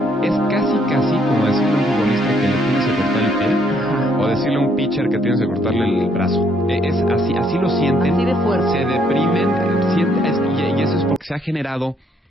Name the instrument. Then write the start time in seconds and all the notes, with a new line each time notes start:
analog synth pad
Already playing: C#3 G#3 C4 D#4 F4
5.49 F#2 F#3 A#3 F4 G#4
8.83 G#2 C#4